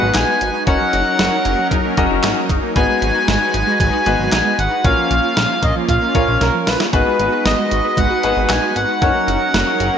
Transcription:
Already playing: G#3 B3 D#4 F#4 G#4 B4 F#5
0.02 G#1 F#3
0.15 A#1 D#4 G#5, snare, clap, closed hi-hat
0.28 G#3
0.41 G#1, closed hi-hat
0.54 D#4
0.67 F#1 F#3 C#4 D#4 F#4 A#4 C#5 F#5, kick, closed hi-hat
0.80 F#3
0.93 F#1 D#4, closed hi-hat
1.19 F#1 F#3, snare, closed hi-hat
1.32 D#4
1.45 F#1 A#3, closed hi-hat
1.59 F#3
1.71 F#1 D#4, kick, closed hi-hat
1.85 A#3
1.97 F#1 F#3 C#4 D#4 F#4 A#4 D#5, kick, closed hi-hat
2.10 F#1 D#4
2.24 G#1 A#3, snare, clap, closed hi-hat
2.37 F#3
2.49 F#1 D#4, kick, closed hi-hat
2.63 A#3
2.76 G#1 G#3 B3 D#4 F#4 G#4 B4 G#5, kick, closed hi-hat
2.89 G#3
3.02 G#1 F#3, closed hi-hat
3.15 D#4
3.28 G#1 G#3, snare, closed hi-hat
3.41 F#3
3.54 G#1 D#4, closed hi-hat
3.67 G#3
3.80 G#1 F#3 G#5, kick, closed hi-hat
3.93 D#4
4.06 G#1 G#3 B3 D#4 F#4 G#4 B4, closed hi-hat
4.19 G#1 F#3
4.32 A#1 D#4 G#5, snare, clap, closed hi-hat
4.45 G#3
4.58 G#1 F#5, closed hi-hat
4.71 D#4
4.84 A#1 A#3 C#4 F4 A#4 C#5 F5, kick, closed hi-hat
4.97 F3
5.11 A#1 F4, closed hi-hat
5.37 A#1 F3, snare, closed hi-hat
5.50 F4
5.63 A#1 A#3 D#5, kick, closed hi-hat
5.76 F3
5.89 A#1 F4 F5, kick, closed hi-hat
6.02 A#3
6.15 A#1 F3 A#3 C#4 F4 A#4 C#5, kick, closed hi-hat
6.28 A#1 F4
6.41 B1 A#3 A#4, snare, closed hi-hat
6.54 F3
6.67 A#1 F4 B4, snare, open hi-hat
6.80 A#3, snare
6.93 G#1 G#3 B3 D#4 F#4 G#4 B4, kick, closed hi-hat
7.06 B3
7.19 G#1 G#3, closed hi-hat
7.32 F#4
7.45 G#1 B3 D#5, snare, closed hi-hat
7.58 G#3
7.71 G#1 F#4, closed hi-hat
7.85 B3
7.97 G#1 G#3 F#5, kick, closed hi-hat
8.10 F#4
8.23 G#1 B3 D#4 F#4 G#4 B4, closed hi-hat
8.37 G#1 G#3
8.50 A#1 F#4 G#5, snare, clap, closed hi-hat
8.63 B3
8.76 G#1 F#5, closed hi-hat
8.89 F#4
9.02 F#1 F#3 C#4 D#4 F#4 A#4 C#5, kick, closed hi-hat
9.15 A#3
9.28 F#1 F#4, closed hi-hat
9.54 F#1 A#3, snare, closed hi-hat
9.67 F#4
9.80 F#1 C#4, closed hi-hat
9.93 A#3

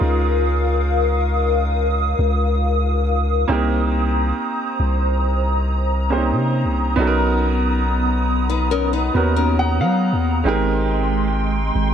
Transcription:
Already playing: G#3 C#4 D#4 F4 A#4 F5 D#6
0.01 C#2
2.19 C#2
3.48 C2 A#3 C4 D#4 G4 C5 A#5
3.52 A#4
4.80 C2
6.10 A#3 C4 C#4 G4 C5
6.18 D#4
6.32 C3
6.65 C2
6.96 B1 B3 C#4 D#4 F#4 D#6
7.01 A4
7.07 A#4
8.50 D#4 B4
8.71 C#4 A#4
8.93 D#4 B4
9.14 D#2 B3 C#4 D#4 F#4 A#4
9.36 C#4 A#4
9.59 F#5
9.80 F#3 F5
10.13 D#2
10.44 G#1 G#3 C4 D#4 G4 G5 C6
10.49 A#4
11.75 G#1

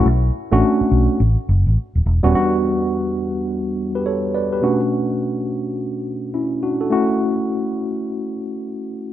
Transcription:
0.06 B1
0.52 A1 A3 C#4 D4 F#4
0.81 muted fingered electric bass stroke
0.91 B1
1.20 A1
1.49 F#1
1.67 A1
1.95 D#1
2.06 E1
2.23 D#1 G3 B3 C#4 F#4
2.33 E2 G3 B3 D4 F#4
3.95 G4 B4
4.06 A4 C#5
4.34 B4 D5
4.52 G4 B4
4.62 B2 A3 C#4 D4 F#4
6.34 C#4 E4
6.63 D4 F#4
6.81 F#4 A4
6.90 A3 C#4 E4 F#4

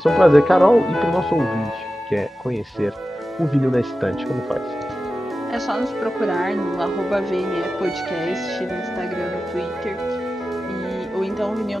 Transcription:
0.05 E2 D4 B4 G#5
0.27 C#6
0.49 F#2 C#4 A4 B5
0.72 A5
0.93 E2 E4 B4 G#5
1.16 G#5
1.38 A2 E4 C#5 A5
2.74 A2 E4 E5
2.96 B4
3.18 E4 A4 E5
3.39 G#4
3.61 C#3 C#4 F#4
3.82 E4
4.03 B2 B3 D4 E5 G#5
4.25 F#4
4.46 D4 G#4 E5 G#5
4.68 A4
4.89 G#2 B3 G#4
5.11 F#4
5.31 A2 C#4 E4 E5 A5
5.53 C#5
5.73 B4
5.94 A4
6.15 C#4 G#4
6.36 F#4
6.56 C#2 E4 E5 A5
6.78 G#4
6.99 A4 E5 A5
7.41 E4 A4 E5 A5
7.63 D5
7.83 D2 D4 F#5 A5
8.06 D5
8.25 B3 E5
8.48 C#5
8.69 F#2 A3 D5 F#5 A5
9.11 E2 G#3 C#5 E5 G#5
9.33 A4
9.54 B4 E5 G#5
9.77 C#5
9.96 B3 B4 E5 G#5
10.19 A4
10.39 E2 G#4 E5 B5
10.62 C#5
10.82 F#2 A3 B4 A5
11.07 A4
11.28 E2 B3 G#4 E5 B5
11.51 G#4
11.71 A2 C#4 A4 E5 C#6

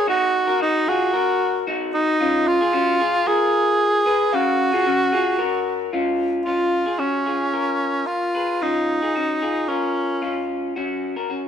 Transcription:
0.07 D#4 F#4
0.47 F#4 A#4
0.60 D#4 F#4
0.87 F4 F#4 G#4
1.14 F#4 A#4
1.67 D#4 F#4
1.94 D#4
2.20 C#4 F4
2.48 F4
2.61 F4 G#4
2.73 C#4 F#4
3.00 F4 G#4
3.26 F4 G#4 A#4
4.06 G#4 B4
4.33 C#4 F#4 F5
4.73 F4 G#4
4.86 C#4 F#4
5.12 F4 G#4
5.39 F#4 A#4
5.93 C#4 F4
6.45 C#4 F4
6.86 F4 G#4
6.99 C#4 F#4
7.26 F4 G#4
7.54 F4 A#4
8.06 F4
8.35 G#4 B4
8.62 C#4 D#4 F4
9.02 F4 G#4
9.15 C#4 F#4
9.42 F4 G#4
9.68 C#4 F4 A#4
10.22 C#4 F4
10.76 C#4 F#4
11.16 F#4 A#4
11.30 C#4 F#4

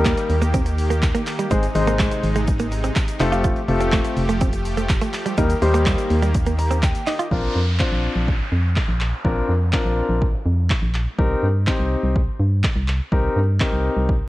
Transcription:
Already playing: D#2 D#3 G3 A#3 D#4 G4 A#4
0.05 A#3, kick, clap, closed hi-hat, shaker
0.18 muted clean electric guitar stroke, closed hi-hat, shaker
0.30 D#2, open hi-hat, shaker
0.42 A#3, closed hi-hat, shaker
0.54 C4, kick, closed hi-hat, shaker
0.66 muted clean electric guitar stroke, closed hi-hat, shaker
0.78 open hi-hat, shaker
0.90 A#3, closed hi-hat, shaker
1.02 kick, clap, closed hi-hat, shaker
1.14 A#3, closed hi-hat, shaker
1.26 muted clean electric guitar stroke, clap, open hi-hat, shaker
1.39 G3, closed hi-hat, shaker
1.51 G#1 C3 G#3 C4 D#4 G#4 C5, kick, closed hi-hat, shaker
1.63 closed hi-hat, shaker
1.75 G#1 G#3 C4 D#4 G#4 C5, muted clean electric guitar stroke, open hi-hat, shaker
1.87 A#3, closed hi-hat, shaker
1.99 G#3, kick, clap, closed hi-hat, shaker
2.11 muted clean electric guitar stroke, closed hi-hat, shaker
2.23 G#1, open hi-hat, shaker
2.35 G#3, closed hi-hat, shaker
2.47 kick, closed hi-hat, shaker
2.59 A#3, closed hi-hat, shaker
2.71 muted clean electric guitar stroke, open hi-hat, shaker
2.84 C4, closed hi-hat, shaker
2.96 muted clean electric guitar stroke, kick, clap, closed hi-hat, shaker
3.08 closed hi-hat, shaker
3.20 F1 F3 A3 C4 D#4 F4 G4 A4, clap, open hi-hat, shaker
3.32 F4, closed hi-hat, shaker
3.44 F4, kick, closed hi-hat, shaker
3.56 closed hi-hat, shaker
3.68 F1 A3 C4 F4 G4 A4, muted clean electric guitar stroke, open hi-hat, shaker
3.81 C4, closed hi-hat, shaker
3.92 A3, kick, clap, closed hi-hat, shaker
4.05 muted clean electric guitar stroke, closed hi-hat, shaker
4.17 F1, open hi-hat, shaker
4.29 A3, closed hi-hat, shaker
4.41 C4, kick, closed hi-hat, shaker
4.53 muted clean electric guitar stroke, closed hi-hat, shaker
4.65 open hi-hat, shaker
4.77 A3, closed hi-hat, shaker
4.89 kick, clap, closed hi-hat, shaker
5.01 A3, closed hi-hat, shaker
5.13 muted clean electric guitar stroke, clap, open hi-hat, shaker
5.26 G3, closed hi-hat, shaker
5.38 D#2 D#3 G3 A#3 D#4 G4 A#4, kick, closed hi-hat, shaker
5.50 closed hi-hat, shaker
5.62 D#2 G3 A#3 D#4 G4 C5, muted clean electric guitar stroke, open hi-hat, shaker
5.74 A#3, closed hi-hat, shaker
5.86 G3, kick, clap, closed hi-hat, shaker
5.98 muted clean electric guitar stroke, closed hi-hat, shaker
6.10 D#2, open hi-hat, shaker
6.22 G3, closed hi-hat, shaker
6.34 kick, closed hi-hat, shaker
6.46 A#3, closed hi-hat, shaker
6.59 A#5, muted clean electric guitar stroke, open hi-hat, shaker
6.71 C4, closed hi-hat, shaker
6.83 G5, muted clean electric guitar stroke, kick, clap, closed hi-hat, shaker
6.95 closed hi-hat, shaker
7.07 D#4 D#5, clap, open hi-hat, shaker
7.19 F4, closed hi-hat, shaker
7.31 A#1 C4 D4 F4 A#4, kick, downlifter
7.56 F2
7.79 C4 D4 F4 C5, kick, clap
7.92 A#1
8.16 A#1
8.28 kick
8.52 F2
8.77 kick, clap
8.89 A#1
9.01 clap
9.25 A#1 C4 D4 F4 A#4, kick
9.49 F2
9.73 C4 D4 F4 A#4, kick, clap
9.85 A#1
10.10 A#1
10.22 kick
10.46 F2
10.70 kick, clap
10.82 A#1
10.94 clap
11.18 C2 C4 D#4 G4 A#4, kick
11.43 G2
11.67 C4 D#4 G4 C5, kick, clap
11.79 C2
12.03 C2
12.16 kick
12.39 G2
12.64 kick, clap
12.76 C2
12.88 clap
13.12 C2 C4 D#4 G4 A#4, kick
13.36 G2
13.60 C4 D#4 G4 A#4, kick, clap
13.73 C2
13.97 C2
14.09 kick

